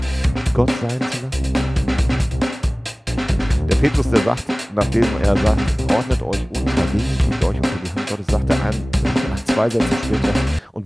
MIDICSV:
0, 0, Header, 1, 3, 480
1, 0, Start_track
1, 0, Key_signature, -3, "minor"
1, 0, Tempo, 434783
1, 269, Time_signature, 4, 2, 24, 8
1, 11688, End_track
2, 0, Start_track
2, 0, Title_t, "Detuned saw bass"
2, 0, Program_c, 0, 39
2, 0, Note_on_c, 0, 36, 78
2, 238, Note_off_c, 0, 36, 0
2, 275, Note_on_c, 0, 36, 100
2, 372, Note_off_c, 0, 36, 0
2, 631, Note_on_c, 0, 36, 106
2, 729, Note_off_c, 0, 36, 0
2, 1469, Note_on_c, 0, 36, 83
2, 2396, Note_off_c, 0, 36, 0
2, 2554, Note_on_c, 0, 36, 103
2, 2650, Note_off_c, 0, 36, 0
2, 3390, Note_on_c, 0, 34, 82
2, 3490, Note_off_c, 0, 34, 0
2, 3513, Note_on_c, 0, 31, 46
2, 3607, Note_off_c, 0, 31, 0
2, 3638, Note_on_c, 0, 31, 96
2, 3871, Note_on_c, 0, 39, 103
2, 3887, Note_off_c, 0, 31, 0
2, 4068, Note_off_c, 0, 39, 0
2, 4111, Note_on_c, 0, 36, 99
2, 4210, Note_off_c, 0, 36, 0
2, 4470, Note_on_c, 0, 36, 101
2, 4568, Note_off_c, 0, 36, 0
2, 5309, Note_on_c, 0, 36, 83
2, 6236, Note_off_c, 0, 36, 0
2, 6390, Note_on_c, 0, 36, 108
2, 6488, Note_off_c, 0, 36, 0
2, 6989, Note_on_c, 0, 34, 83
2, 7089, Note_off_c, 0, 34, 0
2, 7232, Note_on_c, 0, 36, 78
2, 7917, Note_off_c, 0, 36, 0
2, 7947, Note_on_c, 0, 36, 101
2, 8048, Note_off_c, 0, 36, 0
2, 8315, Note_on_c, 0, 36, 106
2, 8411, Note_off_c, 0, 36, 0
2, 9149, Note_on_c, 0, 36, 80
2, 10076, Note_off_c, 0, 36, 0
2, 10231, Note_on_c, 0, 36, 110
2, 10329, Note_off_c, 0, 36, 0
2, 10830, Note_on_c, 0, 34, 85
2, 10930, Note_off_c, 0, 34, 0
2, 11070, Note_on_c, 0, 36, 80
2, 11312, Note_on_c, 0, 31, 88
2, 11328, Note_off_c, 0, 36, 0
2, 11410, Note_off_c, 0, 31, 0
2, 11433, Note_on_c, 0, 36, 77
2, 11554, Note_on_c, 0, 39, 99
2, 11571, Note_off_c, 0, 36, 0
2, 11688, Note_off_c, 0, 39, 0
2, 11688, End_track
3, 0, Start_track
3, 0, Title_t, "Drums"
3, 25, Note_on_c, 9, 46, 90
3, 135, Note_off_c, 9, 46, 0
3, 265, Note_on_c, 9, 42, 100
3, 272, Note_on_c, 9, 36, 124
3, 376, Note_off_c, 9, 42, 0
3, 383, Note_off_c, 9, 36, 0
3, 391, Note_on_c, 9, 38, 44
3, 502, Note_off_c, 9, 38, 0
3, 504, Note_on_c, 9, 42, 62
3, 514, Note_on_c, 9, 36, 104
3, 615, Note_off_c, 9, 42, 0
3, 624, Note_off_c, 9, 36, 0
3, 750, Note_on_c, 9, 42, 84
3, 751, Note_on_c, 9, 38, 107
3, 860, Note_off_c, 9, 42, 0
3, 862, Note_off_c, 9, 38, 0
3, 986, Note_on_c, 9, 42, 64
3, 1096, Note_off_c, 9, 42, 0
3, 1113, Note_on_c, 9, 38, 48
3, 1223, Note_off_c, 9, 38, 0
3, 1233, Note_on_c, 9, 42, 99
3, 1344, Note_off_c, 9, 42, 0
3, 1459, Note_on_c, 9, 42, 63
3, 1570, Note_off_c, 9, 42, 0
3, 1589, Note_on_c, 9, 42, 44
3, 1699, Note_off_c, 9, 42, 0
3, 1711, Note_on_c, 9, 38, 113
3, 1711, Note_on_c, 9, 42, 84
3, 1821, Note_off_c, 9, 38, 0
3, 1821, Note_off_c, 9, 42, 0
3, 1945, Note_on_c, 9, 42, 72
3, 1948, Note_on_c, 9, 36, 96
3, 2055, Note_off_c, 9, 42, 0
3, 2059, Note_off_c, 9, 36, 0
3, 2074, Note_on_c, 9, 38, 60
3, 2185, Note_off_c, 9, 38, 0
3, 2190, Note_on_c, 9, 42, 95
3, 2195, Note_on_c, 9, 36, 127
3, 2301, Note_off_c, 9, 42, 0
3, 2305, Note_off_c, 9, 36, 0
3, 2311, Note_on_c, 9, 38, 52
3, 2422, Note_off_c, 9, 38, 0
3, 2427, Note_on_c, 9, 36, 87
3, 2429, Note_on_c, 9, 42, 68
3, 2537, Note_off_c, 9, 36, 0
3, 2539, Note_off_c, 9, 42, 0
3, 2551, Note_on_c, 9, 42, 42
3, 2661, Note_off_c, 9, 42, 0
3, 2666, Note_on_c, 9, 42, 83
3, 2668, Note_on_c, 9, 38, 127
3, 2776, Note_off_c, 9, 42, 0
3, 2779, Note_off_c, 9, 38, 0
3, 2787, Note_on_c, 9, 42, 44
3, 2897, Note_off_c, 9, 42, 0
3, 2904, Note_on_c, 9, 42, 60
3, 2911, Note_on_c, 9, 36, 102
3, 3014, Note_off_c, 9, 42, 0
3, 3022, Note_off_c, 9, 36, 0
3, 3152, Note_on_c, 9, 42, 93
3, 3263, Note_off_c, 9, 42, 0
3, 3389, Note_on_c, 9, 42, 72
3, 3499, Note_off_c, 9, 42, 0
3, 3507, Note_on_c, 9, 38, 45
3, 3617, Note_off_c, 9, 38, 0
3, 3626, Note_on_c, 9, 42, 75
3, 3637, Note_on_c, 9, 36, 92
3, 3736, Note_off_c, 9, 42, 0
3, 3745, Note_on_c, 9, 38, 40
3, 3747, Note_off_c, 9, 36, 0
3, 3855, Note_off_c, 9, 38, 0
3, 3869, Note_on_c, 9, 36, 84
3, 3870, Note_on_c, 9, 42, 61
3, 3979, Note_off_c, 9, 36, 0
3, 3980, Note_off_c, 9, 42, 0
3, 4097, Note_on_c, 9, 42, 100
3, 4110, Note_on_c, 9, 36, 127
3, 4207, Note_off_c, 9, 42, 0
3, 4220, Note_off_c, 9, 36, 0
3, 4235, Note_on_c, 9, 38, 45
3, 4346, Note_off_c, 9, 38, 0
3, 4353, Note_on_c, 9, 36, 89
3, 4358, Note_on_c, 9, 42, 68
3, 4463, Note_off_c, 9, 36, 0
3, 4468, Note_off_c, 9, 42, 0
3, 4590, Note_on_c, 9, 42, 97
3, 4591, Note_on_c, 9, 38, 119
3, 4700, Note_off_c, 9, 42, 0
3, 4702, Note_off_c, 9, 38, 0
3, 4827, Note_on_c, 9, 42, 70
3, 4938, Note_off_c, 9, 42, 0
3, 4956, Note_on_c, 9, 38, 49
3, 5066, Note_off_c, 9, 38, 0
3, 5067, Note_on_c, 9, 42, 86
3, 5178, Note_off_c, 9, 42, 0
3, 5310, Note_on_c, 9, 42, 76
3, 5420, Note_off_c, 9, 42, 0
3, 5432, Note_on_c, 9, 42, 43
3, 5542, Note_off_c, 9, 42, 0
3, 5547, Note_on_c, 9, 38, 113
3, 5554, Note_on_c, 9, 42, 90
3, 5657, Note_off_c, 9, 38, 0
3, 5664, Note_off_c, 9, 42, 0
3, 5784, Note_on_c, 9, 36, 105
3, 5789, Note_on_c, 9, 42, 70
3, 5894, Note_off_c, 9, 36, 0
3, 5899, Note_off_c, 9, 42, 0
3, 5911, Note_on_c, 9, 38, 59
3, 6021, Note_off_c, 9, 38, 0
3, 6029, Note_on_c, 9, 42, 102
3, 6038, Note_on_c, 9, 36, 126
3, 6140, Note_off_c, 9, 42, 0
3, 6149, Note_off_c, 9, 36, 0
3, 6154, Note_on_c, 9, 38, 53
3, 6265, Note_off_c, 9, 38, 0
3, 6267, Note_on_c, 9, 36, 101
3, 6268, Note_on_c, 9, 42, 64
3, 6377, Note_off_c, 9, 36, 0
3, 6379, Note_off_c, 9, 42, 0
3, 6387, Note_on_c, 9, 42, 47
3, 6497, Note_off_c, 9, 42, 0
3, 6500, Note_on_c, 9, 42, 80
3, 6513, Note_on_c, 9, 38, 118
3, 6610, Note_off_c, 9, 42, 0
3, 6623, Note_off_c, 9, 38, 0
3, 6632, Note_on_c, 9, 42, 48
3, 6743, Note_off_c, 9, 42, 0
3, 6743, Note_on_c, 9, 36, 94
3, 6752, Note_on_c, 9, 42, 71
3, 6854, Note_off_c, 9, 36, 0
3, 6862, Note_off_c, 9, 42, 0
3, 6986, Note_on_c, 9, 42, 92
3, 7097, Note_off_c, 9, 42, 0
3, 7226, Note_on_c, 9, 42, 64
3, 7337, Note_off_c, 9, 42, 0
3, 7357, Note_on_c, 9, 38, 45
3, 7468, Note_off_c, 9, 38, 0
3, 7471, Note_on_c, 9, 42, 87
3, 7476, Note_on_c, 9, 38, 121
3, 7581, Note_off_c, 9, 42, 0
3, 7587, Note_off_c, 9, 38, 0
3, 7589, Note_on_c, 9, 42, 45
3, 7699, Note_off_c, 9, 42, 0
3, 7714, Note_on_c, 9, 46, 76
3, 7824, Note_off_c, 9, 46, 0
3, 7947, Note_on_c, 9, 36, 118
3, 7958, Note_on_c, 9, 42, 89
3, 8057, Note_off_c, 9, 36, 0
3, 8068, Note_on_c, 9, 38, 44
3, 8069, Note_off_c, 9, 42, 0
3, 8179, Note_off_c, 9, 38, 0
3, 8187, Note_on_c, 9, 42, 73
3, 8192, Note_on_c, 9, 36, 101
3, 8297, Note_off_c, 9, 42, 0
3, 8303, Note_off_c, 9, 36, 0
3, 8429, Note_on_c, 9, 42, 87
3, 8430, Note_on_c, 9, 38, 113
3, 8539, Note_off_c, 9, 42, 0
3, 8540, Note_off_c, 9, 38, 0
3, 8668, Note_on_c, 9, 42, 64
3, 8779, Note_off_c, 9, 42, 0
3, 8793, Note_on_c, 9, 38, 42
3, 8904, Note_off_c, 9, 38, 0
3, 8911, Note_on_c, 9, 42, 95
3, 9021, Note_off_c, 9, 42, 0
3, 9148, Note_on_c, 9, 36, 92
3, 9152, Note_on_c, 9, 42, 67
3, 9258, Note_off_c, 9, 36, 0
3, 9263, Note_off_c, 9, 42, 0
3, 9389, Note_on_c, 9, 38, 105
3, 9397, Note_on_c, 9, 42, 87
3, 9500, Note_off_c, 9, 38, 0
3, 9507, Note_off_c, 9, 42, 0
3, 9627, Note_on_c, 9, 42, 65
3, 9737, Note_off_c, 9, 42, 0
3, 9863, Note_on_c, 9, 42, 98
3, 9870, Note_on_c, 9, 36, 127
3, 9973, Note_off_c, 9, 42, 0
3, 9980, Note_off_c, 9, 36, 0
3, 9989, Note_on_c, 9, 38, 58
3, 10099, Note_off_c, 9, 38, 0
3, 10110, Note_on_c, 9, 38, 116
3, 10116, Note_on_c, 9, 42, 75
3, 10220, Note_off_c, 9, 38, 0
3, 10226, Note_off_c, 9, 42, 0
3, 10344, Note_on_c, 9, 42, 56
3, 10455, Note_off_c, 9, 42, 0
3, 10469, Note_on_c, 9, 42, 87
3, 10476, Note_on_c, 9, 38, 97
3, 10580, Note_off_c, 9, 42, 0
3, 10587, Note_off_c, 9, 38, 0
3, 10714, Note_on_c, 9, 42, 64
3, 10819, Note_on_c, 9, 38, 100
3, 10824, Note_off_c, 9, 42, 0
3, 10825, Note_on_c, 9, 42, 71
3, 10929, Note_off_c, 9, 38, 0
3, 10935, Note_off_c, 9, 42, 0
3, 10944, Note_on_c, 9, 42, 83
3, 10948, Note_on_c, 9, 38, 103
3, 11054, Note_off_c, 9, 42, 0
3, 11058, Note_off_c, 9, 38, 0
3, 11071, Note_on_c, 9, 42, 81
3, 11179, Note_on_c, 9, 38, 39
3, 11181, Note_off_c, 9, 42, 0
3, 11290, Note_off_c, 9, 38, 0
3, 11303, Note_on_c, 9, 38, 115
3, 11303, Note_on_c, 9, 42, 73
3, 11414, Note_off_c, 9, 38, 0
3, 11414, Note_off_c, 9, 42, 0
3, 11426, Note_on_c, 9, 42, 87
3, 11427, Note_on_c, 9, 38, 103
3, 11536, Note_off_c, 9, 42, 0
3, 11538, Note_off_c, 9, 38, 0
3, 11556, Note_on_c, 9, 46, 87
3, 11667, Note_off_c, 9, 46, 0
3, 11688, End_track
0, 0, End_of_file